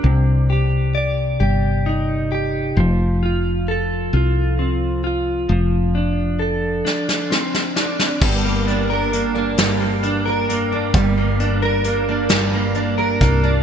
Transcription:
<<
  \new Staff \with { instrumentName = "Clean electric guitar" } { \time 6/8 \key g \minor \tempo 4. = 44 c8 g'8 d''8 g'8 ees'8 g'8 | f8 f'8 a'8 f'8 c'8 f'8 | f8 d'8 a'8 d'8 c'8 d'8 | g,16 bes16 d'16 bes'16 bes16 d'16 g,16 bes16 d'16 bes'16 bes16 d'16 |
g,16 bes16 d'16 bes'16 bes16 d'16 g,16 bes16 d'16 bes'16 bes16 d'16 | }
  \new Staff \with { instrumentName = "Steel-string acoustic guitar" } { \time 6/8 \key g \minor r2. | r2. | r2. | g16 bes16 d'16 bes'16 d'16 bes16 g16 bes16 d'16 bes'16 d'16 bes16 |
g16 bes16 d'16 bes'16 d'16 bes16 g16 bes16 d'16 bes'16 d'16 bes16 | }
  \new Staff \with { instrumentName = "Fretless electric bass" } { \clef bass \time 6/8 \key g \minor c,4. g,,4. | f,,4. c,4. | f,,4. r4. | g,,2~ g,,8 f,,8 |
g,,2~ g,,8 c,8 | }
  \new DrumStaff \with { instrumentName = "Drums" } \drummode { \time 6/8 r4. r4. | r4. r4. | r4. sn16 sn16 sn16 sn16 sn16 sn16 | <cymc bd>8 hh8 hh8 <hh sn>8 hh8 hh8 |
<hh bd>8 hh8 hh8 <hh sn>8 hh8 <hh bd>8 | }
>>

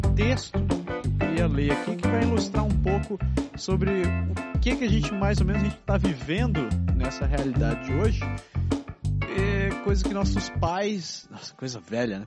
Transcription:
<<
  \new Staff \with { instrumentName = "Clean electric guitar" } { \time 4/4 \key d \dorian \tempo 4 = 90 r16 <b f' a' d''>16 r4 r16 <b f' a' e''>16 r8 <b f' a' d''>16 r16 <b f' a' d''>8 r8 | r16 <c' f' a' e''>16 r4 r16 <c' f' a' e''>16 <c' f' a' e''>16 r16 <c' f' a' e''>16 r8. <c' f' a' e''>16 r16 | r16 <c' f' a' e''>16 r4 r16 <c' f' a' f''>16 r8 <c' f' a' e''>16 r8. <c' f' a' e''>16 <c' f' a' f''>16 | r16 <b f' a' d''>16 r4 r16 <b f' a' d''>16 <b f' a' d''>16 r16 <b f' a' d''>16 r8. <b f' a' d''>16 r16 | }
  \new Staff \with { instrumentName = "Horn section" } { \time 4/4 \key d \dorian r4 r16 <f b d' b'>16 r16 <f b d' b'>16 r8 <f b d' b'>16 r16 <f b d' b'>8 r8 | r1 | r1 | r1 | }
  \new Staff \with { instrumentName = "Clean electric guitar" } { \clef bass \time 4/4 \key d \dorian g16 r8 g16 f16 r8 g16 a16 r8 f16 r8 g16 a16 | r1 | r1 | r1 | }
  \new Staff \with { instrumentName = "Fingered electric bass" } { \clef bass \time 4/4 \key d \dorian g,,8 r16 f,,16 r8 g,,16 r16 a,,8 r8 g,16 f,16 r16 cis,16 | d,8 r16 c,16 r8 d,16 r16 f,8 r8. d16 r16 cis,16 | d,8 r16 c,16 r8 d,16 r16 f,8 r8. d16 r16 fis,,16 | g,,8 r16 f,,16 r8 g,,16 r16 a,,8 r8. g,16 r16 fis,,16 | }
  \new DrumStaff \with { instrumentName = "Drums" } \drummode { \time 4/4 <hh bd>16 sn16 hh8 <hh sn>8 hh16 sn16 hh8 hho8 hh16 sn16 <hh sn>16 sn16 | <hh bd>16 sn16 hh8 <hh sn>8 hh8 hh8 <hh sn>16 bd16 <hh sn>16 bd16 <hh sn>8 | <hh bd>16 sn16 hh8 <hh sn>8 hh16 sn16 hh16 bd16 hh16 bd16 <hh sn>16 <bd sn>16 hh16 sn16 | <hh bd>16 sn16 hh8 <hh sn>8 hh8 hh8 <hh sn>16 bd16 <hh sn>16 bd16 <hh sn>8 | }
>>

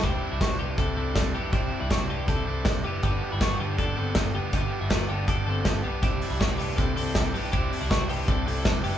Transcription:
<<
  \new Staff \with { instrumentName = "Clean electric guitar" } { \time 4/4 \key c \lydian \tempo 4 = 160 <c' g'>8. <g e'>16 <c' fis'>8 <b g'>8 <c' a'>8 <c' a'>4 <b g'>8 | <c' g'>8. <g e'>16 <c' fis'>8 <b g'>8 <c' a'>8 <c' a'>4 <b g'>8 | <b g'>8. <g e'>16 <b fis'>8 <b g'>8 <d' a'>8 <c' a'>4 <b g'>8 | <b g'>8. <g e'>16 <b fis'>8 <b g'>8 <d' a'>8 <c' a'>4 <b g'>8 |
<c' g'>8. <g e'>16 <c' fis'>8 <b g'>8 <c' a'>8 <c' a'>4 <b g'>8 | <c' g'>8. <g e'>16 <c' fis'>8 <b g'>8 <c' a'>8 <c' a'>4 <b g'>8 | }
  \new Staff \with { instrumentName = "Overdriven electric guitar" } { \time 4/4 \key c \lydian <c g d' e' g'>8 <d' e' g'>8 <c g d' e' g'>4 <g d' e' g'>8 <d' e' g'>8 <c g d' e' g'>8 <d' e' g'>8 | <c g d' e' g'>8 <d' e' g'>8 <c g d' e' g'>4 <g d' e' g'>8 <d' e' g'>8 <c g d' e' g'>8 <d' e' g'>8 | <g, d g b d' g'>8 <g b d' g'>8 <g, d g b d' g'>4 <g b d' g'>8 <g b d' g'>8 <g, d g b d' g'>8 <g b d' g'>8 | <g, d g b d' g'>8 <g b d' g'>8 <g, d g b d' g'>4 <g b d' g'>8 <g b d' g'>8 <g, d g b d' g'>8 <g b d' g'>8 |
<c g d' e' g'>8 <d' e' g'>8 <c g d' e' g'>4 <g d' e' g'>8 <d' e' g'>8 <c g d' e' g'>8 <d' e' g'>8 | <c g d' e' g'>8 <d' e' g'>8 <c g d' e' g'>4 <g d' e' g'>8 <d' e' g'>8 <c g d' e' g'>8 <d' e' g'>8 | }
  \new Staff \with { instrumentName = "Picked electric bass" } { \clef bass \time 4/4 \key c \lydian c,8 r16 c,16 r8 c,8 c,8 c,8 c,8 b,,8 | c,8 r16 c,16 c,8 c,8 c,8 c,8 c,8 fis,,8 | g,,8 r16 g,,16 r8 g,,8 g,,8 g,,8 g,,8 fis,,8 | g,,8 r16 g,,16 r8 g,,8 g,,8 g,,8 r8 b,,8 |
c,8 r16 c,16 c,8 c,8 c,8 c,8 c,8 b,,8 | c,8 r16 c,16 c,8 c,8 c,8 c,8 c,8 fis,,8 | }
  \new DrumStaff \with { instrumentName = "Drums" } \drummode { \time 4/4 <hh bd>4 <hh bd sn>4 <hh bd>4 <hh bd sn>4 | <hh bd>4 <hh bd sn>4 <hh bd>4 <hh bd sn>4 | <hh bd>4 <hh bd sn>4 <hh bd>4 <hh bd sn>4 | <hh bd>4 <hh bd sn>4 <hh bd>4 <hh bd sn>4 |
<hh bd>8 hho8 <hh bd sn>8 hho8 <hh bd>8 hho8 <hh bd sn>8 hho8 | <hh bd>8 hho8 <hh bd sn>8 hho8 <hh bd>8 hho8 <hh bd sn>8 hho8 | }
>>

